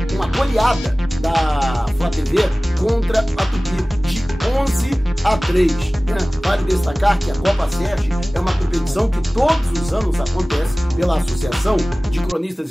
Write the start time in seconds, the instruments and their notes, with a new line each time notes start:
Already playing: ambient pad F3 C4 D#4 A#4, reverse cymbal
0.09 sub bass F1, acid bass G#2, open hi-hat
0.22 acid bass F2, kick, cross-stick, closed hi-hat
0.35 acid bass D#2, kick, clap, open hi-hat
0.48 acid bass F2, closed hi-hat
0.60 sub bass F1, acid bass G#2, open hi-hat
0.73 acid bass A#2, closed hi-hat
0.85 acid bass F2, ambient pad G#4, kick, closed hi-hat, shaker
0.99 acid bass F3
1.11 sub bass F1, acid bass F2, open hi-hat, shaker
1.24 acid bass D#2, closed hi-hat, shaker
1.36 acid bass F2, kick, clap, closed hi-hat, shaker
1.50 acid bass F2, closed hi-hat, shaker
1.62 sub bass F1, acid bass F3, open hi-hat, shaker
1.75 acid bass F#2, kick, closed hi-hat, shaker
1.87 acid bass G#3, kick, closed hi-hat, shaker
2.00 acid bass F3, shaker
2.13 sub bass F1, acid bass F2, open hi-hat, shaker
2.26 acid bass D#2, closed hi-hat, shaker
2.38 acid bass F2, kick, clap, closed hi-hat, shaker
2.51 acid bass G#2, cross-stick, shaker
2.63 sub bass C2, acid bass F3, open hi-hat, shaker
2.77 acid bass F#2, closed hi-hat, shaker
2.89 acid bass F2, kick, closed hi-hat, shaker
3.02 acid bass F3
3.14 sub bass F1, acid bass F2, open hi-hat, shaker
3.28 acid bass D#2, closed hi-hat, shaker
3.40 acid bass F2, kick, clap, closed hi-hat, shaker
3.53 acid bass F2, clap, closed hi-hat, shaker
3.65 sub bass F1, acid bass F3, open hi-hat, shaker
3.78 acid bass F#2, kick, cross-stick, closed hi-hat, shaker
3.91 acid bass G#3, kick, closed hi-hat, shaker
4.04 acid bass F3, shaker
4.16 sub bass F1, acid bass F2, open hi-hat, shaker
4.29 acid bass D#2, cross-stick, closed hi-hat, shaker
4.41 acid bass F2, kick, clap, closed hi-hat, shaker
4.54 acid bass G#2, shaker
4.66 sub bass C2, acid bass F3, open hi-hat, shaker
4.80 acid bass F#2, closed hi-hat, shaker
4.92 acid bass F2, kick, closed hi-hat, shaker
5.05 acid bass F3
5.17 sub bass F1, acid bass F2, open hi-hat, shaker
5.31 acid bass D#2, closed hi-hat, shaker
5.43 acid bass F2, kick, clap, closed hi-hat, shaker
5.56 acid bass F2, closed hi-hat, shaker
5.69 sub bass F1, acid bass F3, open hi-hat, shaker
5.82 acid bass F#2, kick, closed hi-hat, shaker
5.94 acid bass G#3, kick, closed hi-hat, shaker
6.07 acid bass F3, shaker
6.19 sub bass F1, acid bass F2, open hi-hat, shaker
6.32 acid bass D#2, closed hi-hat, shaker
6.45 acid bass F2, kick, clap, closed hi-hat, shaker
6.58 acid bass G#2, cross-stick, shaker
6.70 sub bass C2, acid bass F3, open hi-hat, shaker
6.83 acid bass F#2, closed hi-hat, shaker
6.96 acid bass F2, kick, closed hi-hat, shaker
7.09 acid bass F3, shaker
7.21 sub bass F1, acid bass F2, open hi-hat, shaker
7.34 acid bass D#2, closed hi-hat, shaker
7.47 acid bass F2, kick, clap, closed hi-hat, shaker
7.59 acid bass F2, clap, closed hi-hat, shaker
7.72 sub bass F1, acid bass F3, open hi-hat, shaker
7.85 acid bass F#2, kick, cross-stick, closed hi-hat, shaker
7.97 acid bass G#3, kick, closed hi-hat, shaker
8.11 acid bass F3, shaker
8.23 sub bass F1, acid bass G#3, open hi-hat, shaker
8.36 acid bass F2, kick, cross-stick, closed hi-hat, shaker
8.48 acid bass F2, kick, clap, closed hi-hat, shaker
8.61 acid bass F2, closed hi-hat, shaker
8.74 sub bass F1, acid bass F3, open hi-hat, shaker
8.87 acid bass C3, closed hi-hat, shaker
8.99 acid bass F2, ambient pad F4, kick, closed hi-hat, shaker
9.12 acid bass F3
9.24 sub bass F1, acid bass F2, open hi-hat, shaker
9.38 acid bass D#2, closed hi-hat, shaker
9.50 acid bass F2, kick, clap, closed hi-hat, shaker
9.63 acid bass F2, closed hi-hat, shaker
9.75 sub bass F1, acid bass F3, open hi-hat, shaker
9.88 acid bass F#2, kick, closed hi-hat, shaker
10.01 acid bass G#3, kick, closed hi-hat, shaker
10.14 acid bass F3, shaker
10.26 sub bass F1, acid bass F2, open hi-hat, shaker
10.39 acid bass D#2, closed hi-hat, shaker
10.51 acid bass F2, kick, clap, closed hi-hat, shaker
10.65 acid bass G#2, cross-stick, shaker
10.77 sub bass C2, acid bass F3, open hi-hat, shaker
10.90 acid bass F#2, closed hi-hat, shaker
11.02 acid bass F2, kick, closed hi-hat, shaker
11.15 acid bass F3
11.28 sub bass F1, acid bass F2, open hi-hat, shaker
11.41 acid bass D#2, closed hi-hat, shaker
11.53 acid bass F2, kick, clap, closed hi-hat, shaker
11.66 acid bass F2, clap, closed hi-hat, shaker
11.78 sub bass F1, acid bass F3, open hi-hat, shaker
11.92 acid bass F#2, kick, cross-stick, closed hi-hat, shaker
12.04 acid bass G#3, kick, closed hi-hat, shaker
12.17 acid bass F3, shaker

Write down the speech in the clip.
com uma goleada da Flá TV contra a Tupi de 11 a 3. Né? Vale destacar que a Copa Serge é uma competição que todos os anos acontece pela Associação de Cronistas